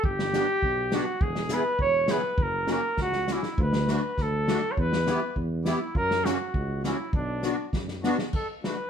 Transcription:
0.04 tuba G1, flugelhorn G4, kick
0.19 snare
0.33 accordion B3 D4 G4, snare, hi-hat pedal
0.62 tuba B1, kick
0.92 accordion B3 D4 G4, flugelhorn F#4, snare, hi-hat pedal
1.21 tuba E1, flugelhorn G#4, kick
1.35 snare
1.49 accordion B3 E4 G#4, snare, hi-hat pedal
1.54 flugelhorn B4
1.78 tuba E1, flugelhorn C#5, kick
2.08 accordion B3 E4 G#4, flugelhorn B4, snare, hi-hat pedal
2.38 tuba F#1, kick
2.43 flugelhorn A#4
2.67 accordion A#3 C#4 F#4, snare, hi-hat pedal
2.72 flugelhorn A#4
2.97 tuba C#2, kick, snare
3.02 flugelhorn F#4
3.12 snare
3.27 accordion A#3 C#4 F#4, snare, hi-hat pedal
3.33 flugelhorn E4
3.43 snare
3.58 tuba D2, flugelhorn B4, kick
3.73 snare
3.87 accordion A3 D4 F#4, snare, hi-hat pedal
3.93 flugelhorn B4
4.17 tuba D2, kick, snare
4.22 flugelhorn A4
4.47 accordion A3 D4 F#4, snare, hi-hat pedal
4.72 flugelhorn C#5
4.77 tuba E2, flugelhorn B4, kick
4.93 snare
5.06 accordion B3 E4 G4, snare, hi-hat pedal
5.36 tuba E2, kick
5.65 accordion B3 E4 G4, flugelhorn E4, snare, hi-hat pedal
5.95 tuba F#2, flugelhorn A#4, kick
6.11 snare
6.24 accordion A#3 C#4 F#4, flugelhorn F#4, snare, hi-hat pedal
6.54 tuba C#2, kick
6.83 accordion A#3 C#4 F#4, flugelhorn E4, snare, hi-hat pedal
7.13 tuba B1, flugelhorn D4, kick
7.42 accordion B3 D4 F#4, snare, hi-hat pedal
7.73 tuba F#2, kick, snare
7.88 snare
8.03 accordion B3 D4 F#4, snare, hi-hat pedal
8.19 snare
8.33 flugelhorn A4, kick, crash
8.63 accordion A3 D4 F#4, flugelhorn B4, snare

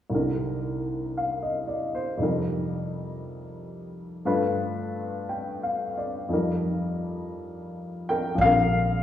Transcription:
0.10 upright piano C2 C3 D3 D#3
0.15 upright piano A#4
1.17 upright piano F5
1.42 upright piano D#5
1.67 upright piano D5
1.95 upright piano C5
2.17 upright piano F2 C3 G3 D#4
2.23 upright piano A#4
4.25 upright piano G2 D3 A3 F4 B4
5.29 upright piano G5
5.63 upright piano F5
5.98 upright piano D5
6.29 upright piano F2 F3 G3 D#4
6.33 upright piano A#4
8.09 upright piano A#4 G5
8.35 upright bass A#1, upright piano F3 G3
8.41 upright piano C4 A#4 F5
8.45 upright piano D3

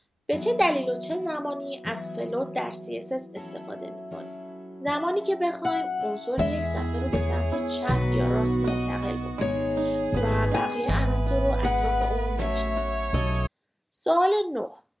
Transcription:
0.33 twelve-string acoustic guitar E3 F#3 B3 E4 G#4
1.08 twelve-string acoustic guitar F#3 B3 E4 G#4
1.84 twelve-string acoustic guitar E3 F#3 B3 E4 G#4
3.36 twelve-string acoustic guitar F#3 C#4 E4 A4
4.11 twelve-string acoustic guitar F#3 C#4 E4 A4
4.86 twelve-string acoustic guitar F#3 C#4 E4 A4
5.65 steel-string acoustic guitar F#5
5.99 twelve-string acoustic guitar C#4 E4 A4
6.37 upright bass E2, twelve-string acoustic guitar E3 G#3 B3 E4 G#4, five-string banjo G#3, fiddle G#4, steel-string acoustic guitar E5, shaker
6.75 twelve-string acoustic guitar B3 E4 G#4, five-string banjo E4, shaker
7.13 upright bass E2, twelve-string acoustic guitar G#3 B3 E4 G#4, five-string banjo G#4, steel-string acoustic guitar C#5, shaker
7.51 twelve-string acoustic guitar B3 E4 G#4, five-string banjo E4, shaker
7.88 upright bass B1, twelve-string acoustic guitar B2 D#3 F#3 B3 D#4 B4, five-string banjo F#3, fiddle F#4, steel-string acoustic guitar B4, shaker
8.27 five-string banjo B3, shaker
8.62 twelve-string acoustic guitar F#3 B3 D#4 B4, five-string banjo F#4, shaker
8.67 steel-string acoustic guitar D#5
9.01 five-string banjo B3, shaker
9.21 shaker
9.38 upright bass G#1, twelve-string acoustic guitar G#2 D#3 G#3 B3 D#4 G#4, five-string banjo G#3, fiddle G#4, steel-string acoustic guitar C#5, shaker
9.76 five-string banjo D#4, shaker
10.12 upright bass G#1, twelve-string acoustic guitar G#3 B3 D#4 G#4, five-string banjo G#4, shaker
10.16 steel-string acoustic guitar B4
10.51 twelve-string acoustic guitar G#3 B3 D#4 G#4, five-string banjo D#4, steel-string acoustic guitar G#5, shaker
10.88 upright bass G#1, twelve-string acoustic guitar G#2 E3 G#3 B3 E4 G#4, five-string banjo G#3, fiddle B4, shaker
11.26 five-string banjo B3, shaker
11.63 twelve-string acoustic guitar G#3 B3 E4 G#4, five-string banjo G#4, steel-string acoustic guitar F#5, shaker
12.02 five-string banjo B3, shaker
12.21 shaker
12.37 upright bass A1, five-string banjo F#3, twelve-string acoustic guitar A3 C#4 F#4 A4, fiddle C#5, steel-string acoustic guitar E5, shaker
12.76 twelve-string acoustic guitar C#4 F#4 A4, five-string banjo F#4, shaker
13.13 upright bass B1, twelve-string acoustic guitar A3 C#4 F#4 A4, five-string banjo A4, steel-string acoustic guitar D#5, shaker

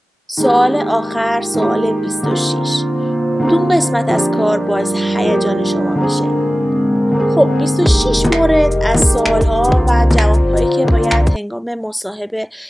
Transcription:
0.37 felt piano D#3 G#3, analog synth pad G#3 F4 G4
0.41 felt piano A#3, analog synth pad D#4 A#4
0.45 felt piano G4
1.54 felt piano D#3 G#3
1.59 felt piano A#3 G4
2.23 felt piano D3 A#3
2.28 analog synth pad A#3 D4 F4 C5, felt piano C4 F4
3.39 felt piano D3 A#3
3.45 felt piano C4 F4
4.09 felt piano F3 A#3, analog synth pad G3 A#4
4.14 felt piano D4 G4
5.25 felt piano F3 A#3
5.31 felt piano D4 G4
5.95 felt piano D3 A#3, analog synth pad G#3 C4 A#4
6.01 felt piano C4 G#4
7.12 felt piano D3 A#3
7.17 felt piano C4 G#4
7.81 felt piano D#3 G#3
7.86 sub bass F1, felt piano A#3 G4, analog synth pad G4 A#4 D#5, kick
8.01 shaker
8.24 low bongo, shaker
8.32 finger snap
8.71 shaker
8.94 felt piano D#3, low bongo
9.01 felt piano G#3 A#3, kick
9.06 felt piano G4
9.18 shaker
9.25 sub bass F1, finger snap
9.41 kick, shaker
9.64 felt piano D3, shaker
9.71 sub bass C2, felt piano A#3 C4, analog synth pad F4 C5 D5 A#5, kick
9.76 felt piano F4
9.88 shaker
10.11 low bongo, shaker
10.18 finger snap
10.34 shaker
10.42 sub bass G1
10.57 shaker
10.84 felt piano D3 A#3
10.88 felt piano C4 F4, kick
11.03 shaker
11.11 sub bass C2, finger snap
11.27 kick, shaker

